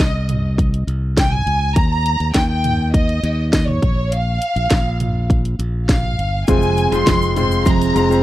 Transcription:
Already playing: D#5
0.00 C2
0.29 closed hi-hat, floor tom
0.58 kick, closed hi-hat
0.74 closed hi-hat
0.87 C2, closed hi-hat
1.17 G5, kick, snare, closed hi-hat
1.32 G#5, floor tom
1.46 C#2, closed hi-hat
1.76 D#2 A#5, kick, closed hi-hat
1.90 A#5
2.06 closed hi-hat
2.20 D#2, closed hi-hat
2.34 D#2 G5, kick, snare, closed hi-hat
2.49 G5
2.64 closed hi-hat, floor tom
2.93 D#5, kick, closed hi-hat
3.09 closed hi-hat
3.23 D#2, closed hi-hat
3.52 D#5, kick, snare, closed hi-hat
3.67 C#5, floor tom
3.82 A#1, kick, closed hi-hat
4.12 F5, closed hi-hat
4.42 closed hi-hat
4.56 A#1, closed hi-hat
4.70 A#1, kick, snare, closed hi-hat
5.00 closed hi-hat, floor tom
5.30 kick, closed hi-hat
5.45 closed hi-hat
5.59 A#1, closed hi-hat
5.89 F5, kick, snare, closed hi-hat
6.04 floor tom
6.19 G1, closed hi-hat
6.47 F1 F2 C3 F3 G#3 C4 F4 G#4 C5 F5 G#5, kick, closed hi-hat, shaker
6.62 shaker
6.77 closed hi-hat, shaker
6.92 F1 G#3 C4 F4 C5 C6, closed hi-hat, shaker
7.06 F1 F3 G#3 C4 G#4, kick, snare, closed hi-hat, shaker
7.22 shaker
7.36 G#3 C4 F4 C5 C6, closed hi-hat, floor tom, shaker
7.51 shaker
7.65 F2 C3 F3 G#3 C4 G#4 A#5, kick, closed hi-hat, shaker
7.82 closed hi-hat, shaker
7.95 F1 G#3 C4 F4 C5, closed hi-hat, shaker
8.10 G#3 C4 F4 C5, shaker

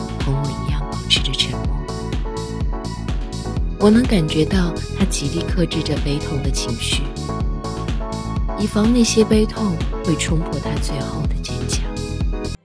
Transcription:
Already playing: A3 C#4 E4 F#4 C#6
0.09 A1, snare
0.20 D2, kick, snare, tambourine
0.33 A3 C#4 E4 A4, tambourine
0.44 A1, open hi-hat, tambourine
0.57 A1, tambourine
0.69 D2, kick, tambourine
0.81 A3 C#4 E4 F#4, tambourine
0.92 A1, open hi-hat, tambourine
1.05 A1, tambourine
1.16 A3 C#4 E4 F#4, kick, snare, tambourine
1.29 tambourine
1.40 A1 B5, open hi-hat, tambourine
1.53 A1 A3 C#4 E4 F#4, tambourine
1.64 kick, tambourine
1.77 tambourine
1.88 A1 A3 C#4 E4 F#4, open hi-hat, tambourine
2.01 A1, tambourine
2.13 kick, snare, tambourine
2.25 A3 C#4 E4 A4, tambourine
2.37 A1, open hi-hat, tambourine
2.49 A1, tambourine
2.61 D2, kick, tambourine
2.72 A3 C#4 E4 F#4, tambourine
2.84 A1, open hi-hat, tambourine
2.97 A1, tambourine
3.08 A3 C#4 E4 F#4, kick, snare, tambourine
3.21 snare, tambourine
3.33 A1, open hi-hat, tambourine
3.45 A1 G#3 B3 D#4 F#4, tambourine
3.57 E2 G#4 D#6, kick, tambourine
3.70 tambourine
3.80 E1 G#3 B3 D#4 F#4, open hi-hat, tambourine
3.93 E1, snare, tambourine
4.04 E2, kick, snare, tambourine
4.17 G#3 B3 D#4 G#4, tambourine
4.28 E1, open hi-hat, tambourine
4.41 E1, tambourine
4.53 E2, kick, tambourine
4.65 G#3 B3 D#4 F#4, tambourine
4.76 E1, open hi-hat, tambourine
4.89 E1, tambourine
5.00 E2 G#3 B3 D#4 F#4, kick, snare, tambourine
5.13 tambourine
5.24 E1, open hi-hat, tambourine
5.36 E1 G#3 B3 D#4 F#4, tambourine
5.48 E2 F#5, kick, tambourine
5.62 tambourine
5.72 E1 G#3 B3 D#4 F#4, open hi-hat, tambourine
5.85 E1, tambourine
5.96 E2, kick, snare, tambourine
6.09 G#3 B3 D#4 G#4, tambourine
6.21 E1, open hi-hat, tambourine
6.33 E1, tambourine
6.44 E2, kick, tambourine
6.57 G#3 B3 D#4 F#4, tambourine
6.68 E1, open hi-hat, tambourine
6.81 E1, tambourine
6.92 E2 A3 C#4 E4 F#4, kick, snare
7.05 snare, tambourine
7.16 D2 F#4 C#6, open hi-hat, tambourine
7.28 A1 A3 C#4 E4 F#4, tambourine
7.40 D2, kick, tambourine
7.53 tambourine
7.64 A1 A3 C#4 E4 F#4, open hi-hat, tambourine
7.77 A1, snare, tambourine
7.88 D2, kick, snare, tambourine
8.00 A3 C#4 E4 A4, tambourine
8.12 A1, open hi-hat, tambourine
8.24 A1, tambourine
8.36 D2, kick, tambourine
8.48 A3 C#4 E4 F#4, tambourine
8.60 A1, open hi-hat, tambourine
8.73 A1, tambourine
8.84 A3 C#4 E4 F#4, kick, snare, tambourine
8.97 tambourine
9.08 A1 C#5, open hi-hat, tambourine
9.20 A1 A3 C#4 E4 F#4, tambourine
9.32 D2, kick, tambourine
9.46 tambourine
9.56 A1 A3 C#4 E4 F#4, open hi-hat, tambourine
9.69 A1, tambourine
9.80 D2, kick, snare
9.92 A3 C#4 E4 A4, tambourine
10.04 A1, open hi-hat, tambourine
10.17 A1, tambourine
10.28 D2, kick, tambourine
10.40 A3 C#4 E4 F#4, tambourine
10.52 A1, open hi-hat, tambourine
10.65 A1 A3 C#4 E4 A4, tambourine
10.76 D2, kick, snare, tambourine
10.89 A3 C#4 E4 F#4, snare, tambourine
11.00 A1, open hi-hat, tambourine
11.13 A1, tambourine
11.24 E2 G#4 D#6, kick, tambourine
11.37 tambourine
11.48 E1 G#3 B3 D#4 F#4, open hi-hat, tambourine
11.61 E1, snare, tambourine
11.72 E2, kick, snare
11.85 G#3 B3 D#4 G#4, tambourine
11.96 E1, open hi-hat, tambourine
12.09 E1, tambourine
12.20 E2, kick, tambourine
12.33 G#3 B3 D#4 F#4, tambourine
12.44 E1, open hi-hat, tambourine

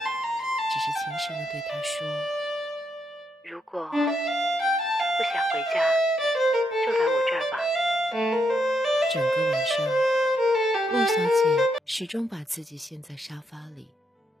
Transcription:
0.06 C6
0.24 A#5
0.42 C6
0.58 A5
0.95 G5
1.13 F5
1.31 E5
1.69 D5
3.93 D4
4.10 E5
4.27 F5
4.62 G5
4.81 A5
4.99 F5
5.32 G5
5.50 F5
5.68 E5
6.20 D5
6.37 C5
6.54 A#4
6.72 A4
6.90 A#4
7.06 C5
7.40 D5
7.59 E5
7.75 F5
8.15 A3
8.33 A#4
8.50 C5
8.84 D5
9.02 E5
9.18 C5
9.53 E5
9.71 D5
9.88 C5
10.39 A#4
10.55 A4
10.74 G4
10.91 G4
11.08 A4
11.25 A#4
11.58 C5

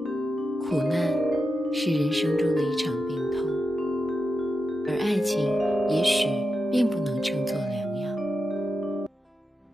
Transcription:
0.05 C4 G4
0.38 D4
0.70 D#4 D#5
0.86 C5
1.01 D4 D5
1.17 A#4
1.32 D#4 C5
1.65 D4
1.96 D#4
2.11 G#4
2.25 D4 A#4
2.57 C4 A4
2.88 F4
3.17 G4
3.48 F4
3.78 C4
4.09 G4
4.39 F4
4.68 G4
4.85 A4
5.00 G#3 G#4
5.17 C5
5.30 C4 D5
5.46 D#5
5.60 G4 F5
5.91 C4 D#5
6.22 G#3 D5
6.53 G4
6.85 C4
7.18 G4 C5
7.34 D5
7.49 G3 D#5
7.84 F4
8.17 D4 D5
8.51 G4
8.83 D4

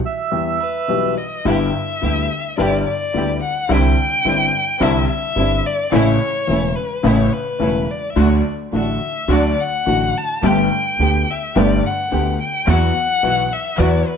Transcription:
0.06 E5
0.32 E2 E3 G3 B3 G4
0.60 B4
0.88 B1 B2 E3 G3 B3 G4
1.17 D#5
1.45 G1 G2 D3 G3 B3 E4 G4 E5
2.02 D2 D3 G3 B3 E4 G4
2.58 G1 G2 D3 G3 B3 E4 G4 D5
2.88 D5
3.14 D2 D3 G3 B3 E4 G4
3.43 F#5
3.69 C2 C3 D3 G3 C4 D4 E4 G5
4.25 G1 G2 D3 G3 C4 D4 E4
4.80 C2 C3 D3 G3 C4 D4 E4 E5
5.10 E5
5.36 G1 G2 D3 G3 C4 D4 E4
5.66 D5
5.92 A1 A2 C#3 E3 A3 C#4 E4 C#5
6.48 E1 E2 C#3 E3 A3 C#4 E4
6.76 B4
7.03 A1 A2 C#3 E3 A3 C#4 E4 C#5
7.33 B4
7.59 E1 E2 C#3 E3 A3 C#4 E4
7.91 D5
8.10 E5
8.16 D2 D3 F#3 A3 D4 F#4 D5
8.28 C#5
8.36 D5
8.73 A1 A2 D3 F#3 A3 D4 F#4 E5
9.28 D2 D3 F#3 A3 D4 F#4 D5
9.60 F#5
9.86 A1 A2 D3 F#3 A3 D4 F#4
10.18 A5
10.43 G1 G2 D3 A3 B3 G4 G5
10.99 D2 D3 A3 B3 G4
11.30 E5
11.56 G1 G2 D3 A3 B3 G4 D5
11.86 F#5
12.11 D2 D3 A3 B3 G4
12.42 G5
12.67 E2 E3 F#3 B3 E4 F#4 F#5
13.23 B1 B2 E3 F#3 B3 E4 F#4
13.53 E5
13.78 E2 E3 F#3 B3 E4 F#4 D5
14.07 B4

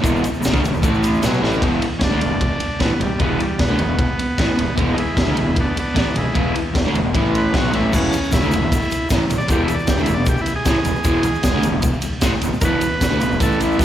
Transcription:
0.01 E1 E2 B2 E3, kick, ride
0.05 shaker
0.16 shaker
0.22 muted overdriven electric guitar stroke, ride, shaker
0.28 muted fingered electric bass stroke
0.34 shaker
0.41 E2 B2, ride, shaker
0.45 E1, snare
0.50 D2 D3 A3, kick
0.55 shaker
0.61 E1 E2 B2, shaker
0.65 ride
0.72 E1 E2 B2, shaker
0.82 A1 A2 E3 A3, kick, ride, shaker
0.94 shaker
1.03 ride, shaker
1.14 shaker
1.22 B1 B2 F#3 B3, snare, ride, shaker
1.33 shaker
1.41 A1 A2 E3 A3, snare
1.52 shaker
1.62 E1 E2 B2 E3, kick, ride
1.81 muted overdriven electric guitar stroke, muted fingered electric bass stroke, ride
1.99 E1 E2 B2 C#4, kick, snare, ride
2.04 D4
2.09 D3 A3
2.15 D2
2.20 E1 E2 B2, ride
2.31 E1 E2 B2
2.41 kick, ride
2.60 muted overdriven electric guitar stroke, muted fingered electric bass stroke, ride
2.80 A1 A2 E3 B3, kick, snare, ride
2.91 muted overdriven electric guitar stroke, muted fingered electric bass stroke
3.00 E1 E2 B2 G3, ride
3.10 muted overdriven electric guitar stroke, muted fingered electric bass stroke
3.19 E1 E2 B2 E3 B3, kick, ride
3.40 G3, muted overdriven electric guitar stroke, muted fingered electric bass stroke, ride
3.59 E1 E2 B2 B3, kick, snare, ride
3.69 D2 D3 A3
3.79 E1 E2 B2, ride
3.88 E1 E2 B2
3.99 kick, ride
4.19 muted overdriven electric guitar stroke, muted fingered electric bass stroke, ride
4.38 A1 A2 E3, kick, snare, ride
4.48 muted overdriven electric guitar stroke, muted fingered electric bass stroke
4.57 E1 E2 B2, ride
4.68 muted overdriven electric guitar stroke, muted fingered electric bass stroke
4.76 E1 E2 B2 E3, kick, ride
4.94 D#4, muted overdriven electric guitar stroke
4.98 G#3 E4, muted fingered electric bass stroke, ride
5.17 E1 E2 B2 G#3 E4, kick, snare, ride
5.26 D2 D3 A3
5.36 E1 E2 B2 G#3 E4, ride
5.46 E1 E2 B2
5.56 B3 D4, kick, ride
5.76 B3 D4, muted fingered electric bass stroke, muted overdriven electric guitar stroke, ride
5.95 A1 A2 E3 B3 D4, kick, snare, ride
6.06 muted overdriven electric guitar stroke, muted fingered electric bass stroke
6.16 E1 E2 B2 G#3 E4, ride
6.26 muted overdriven electric guitar stroke, muted fingered electric bass stroke
6.34 E1 E2 B2 E3, kick, ride
6.53 muted overdriven electric guitar stroke, muted fingered electric bass stroke, ride
6.74 E1 E2 B2, kick, snare, ride
6.85 D2 D3 A3
6.94 E1 E2 B2, ride
7.04 E1 E2 B2
7.13 A1 A2 E3 A3, kick, ride
7.35 B4, ride
7.53 B1 B2 F#3 B3, kick, snare, ride
7.58 F#4
7.70 A2 E3 A3 D#4, ride
7.75 A1 E4
7.92 E1 E2 B2 E3 C#4, kick, crash, shaker
8.12 muted overdriven electric guitar stroke, muted fingered electric bass stroke, ride, shaker
8.23 shaker
8.32 E1 E2 B2 E4, kick, snare, ride, shaker
8.41 D2 D3 A3, shaker
8.51 E1 E2 B2, ride, shaker
8.62 E1 E2 B2
8.72 kick, ride, shaker
8.91 muted fingered electric bass stroke, muted overdriven electric guitar stroke, ride, shaker
9.10 A1 A2 E3, kick, snare, ride, shaker
9.21 muted fingered electric bass stroke, muted overdriven electric guitar stroke
9.29 E1 E2 B2, ride, shaker
9.38 D5, muted overdriven electric guitar stroke, muted fingered electric bass stroke
9.48 E1 E2 B2 E3 G4, kick, ride, shaker
9.64 E4
9.68 muted overdriven electric guitar stroke, muted fingered electric bass stroke, ride, shaker
9.74 D5
9.79 shaker
9.87 E1 E2 B2 G4, kick, snare, ride, shaker
9.97 D2 D3 A3, shaker
10.03 E2 E4, ride, shaker
10.08 E1 B2
10.14 E1 E2 D5
10.18 B2
10.26 G4, kick, ride, shaker
10.37 shaker
10.41 E4
10.46 muted fingered electric bass stroke, muted overdriven electric guitar stroke, ride, shaker
10.56 G#4
10.65 A1 A2 E3, kick, snare, ride, shaker
10.75 muted fingered electric bass stroke, muted overdriven electric guitar stroke
10.84 E1 E2 B2, ride, shaker
10.95 muted overdriven electric guitar stroke, muted fingered electric bass stroke, shaker
11.04 E1 E2 B2 E3, kick, ride, shaker
11.23 muted fingered electric bass stroke, muted overdriven electric guitar stroke, ride, shaker
11.34 shaker
11.43 E1 E2 B2, kick, snare, ride, shaker
11.52 D2 D3 A3
11.63 E1 E2 B2, ride, shaker
11.72 E1 E2 B2
11.82 kick, ride, shaker
12.02 muted overdriven electric guitar stroke, muted fingered electric bass stroke, ride, shaker
12.21 A1 A2 E3, kick, snare, ride, shaker
12.33 muted overdriven electric guitar stroke, muted fingered electric bass stroke
12.41 E1 E2 B2, ride, shaker
12.51 muted fingered electric bass stroke, muted overdriven electric guitar stroke, shaker
12.61 E1 E2 B2 E3 A#4 B4, kick, ride, shaker
12.81 muted fingered electric bass stroke, muted overdriven electric guitar stroke, ride, shaker
13.01 E1 E2 B2, kick, snare, ride, shaker
13.09 D2 D3 A3
13.20 E1 E2 B2, ride, shaker
13.29 E1 E2 B2, shaker
13.39 A1 A2 E3 A3 A4, kick, ride, shaker
13.60 E4, ride, shaker
13.71 shaker
13.79 B1 B2 F#3 B3 D#4, kick, snare, shaker

